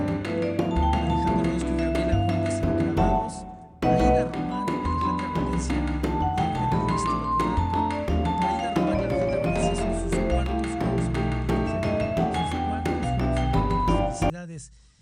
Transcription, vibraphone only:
0.26 B4
0.42 D5
0.60 F5
0.71 A5
0.82 G5
0.94 F5
1.10 A5
1.79 E5
2.12 F5
2.30 E5
2.97 E5 F#5 A5
3.83 B4 D#5 F#5
4.00 B4 D#5 F#5
4.51 B5
4.85 C6
5.03 B5
6.05 A5
6.22 F#5
6.38 G5
6.55 A5
6.73 B5
6.90 C6
7.08 D6
7.24 C6
7.42 A#5
7.58 A5
7.75 A#5
7.92 D5
8.10 F5
8.26 A5
8.43 G5
8.60 F5
8.78 D#5
8.95 D5
9.12 C#5
9.29 D5
9.46 D#5
9.63 F5
9.81 E5
9.97 G4
10.14 C5
10.32 F5
11.67 E5
11.84 D#5
12.01 E5
12.19 F#5
12.35 G#5
12.52 G5
13.03 F5
13.21 E5
13.38 G5
13.55 B5
13.71 B5
13.88 D5 F5 G5
14.22 D5 F5 G5

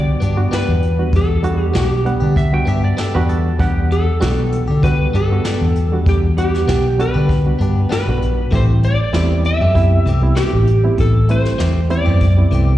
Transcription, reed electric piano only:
Already playing: G3 B3 D4 F#4
0.37 G3 B3 D4 F#4
0.98 G3 B3 D4 F#4
1.43 G3 B3 D4 F#4
2.05 G3 B3 D4 F#5
2.52 G3 B3 D4 F#4
3.15 G3 B3 D4 F#4
3.59 G3 B3 D4 F#5
4.20 G3 B3 D4 F#4
4.83 G3 B3 D4 F#4
5.31 G3 B3 D4 F#4
5.92 G3 B3 D4 F#4
6.37 G3 B3 D4 F#5
6.98 G3 B3 D4 F#4
7.46 G3 B3 D4 F#4
8.08 G3 B3 D4 F#4
8.51 G3 A3 C4 E4
9.13 G3 B3 C4 E4
9.74 B3 C4 E4 G4
10.22 G3 B3 C4 E4
10.84 G3 B3 C4 E4
11.29 G3 A3 C4 E4
11.90 G3 B3 C4 E4
12.37 G3 B3 C4 E4

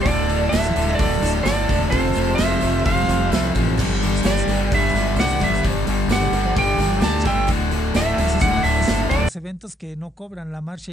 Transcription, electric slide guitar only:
0.03 D5
0.49 E5
0.95 D5
1.43 D5
1.91 C5
2.35 E5
2.86 F5
3.32 E5
4.26 D5
4.75 E5
5.20 F#5
5.44 E5
6.12 F#5
6.58 G5
7.04 A5
7.27 G5
7.96 E5
8.42 F#5
8.63 E5
9.10 D5

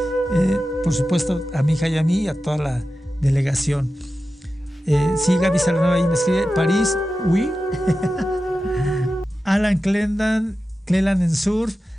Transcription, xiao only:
Already playing: B4
4.90 A4
5.25 B4
5.40 C#5
5.52 D5
5.63 B4
5.77 C#5
6.00 C#5
6.07 B4
6.53 G4
7.07 F#4

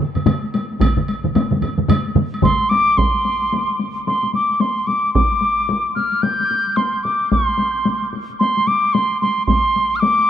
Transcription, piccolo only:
2.43 C6
2.69 D6
2.97 C6
4.07 C6
4.35 D6
4.61 C6
4.87 D6
5.14 D6
5.95 F6
6.22 G6
6.76 C6
7.03 D6
7.32 C6
8.39 C6
8.67 D6
8.93 C6
9.21 C6
9.46 C6
9.96 D6 F6

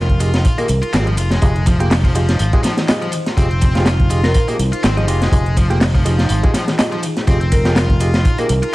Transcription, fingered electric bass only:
Already playing: F1
0.69 C2
0.82 muted fingered electric bass stroke
0.93 G#1
1.18 F1
1.42 F1
2.40 G#1
3.37 F1
4.59 C2
4.73 muted fingered electric bass stroke
4.83 G#1
5.08 F1
5.32 F1
6.30 G#1
7.27 F1
8.49 C2
8.63 muted fingered electric bass stroke

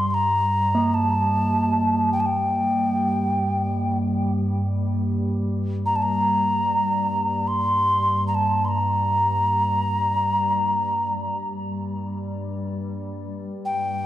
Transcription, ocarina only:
Already playing: C6
0.11 A#5 C6
0.94 A5
2.13 G5
2.20 A5
2.26 G5
5.86 A#5
5.96 A5
6.03 A#5
7.48 C6
8.27 A#5
8.35 A5
8.65 A#5 C6
13.65 G5

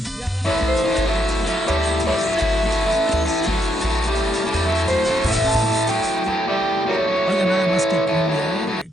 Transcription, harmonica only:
0.47 B4 C#5 E5
0.68 C5
1.09 E5
1.48 E5
1.67 B4 C#5 E5
2.07 B4 C#5 E5
4.67 E5
4.88 C5
5.27 E5
5.49 A5
5.89 G5
6.49 D5 E5 G5
6.89 F#4 A#4 C#5

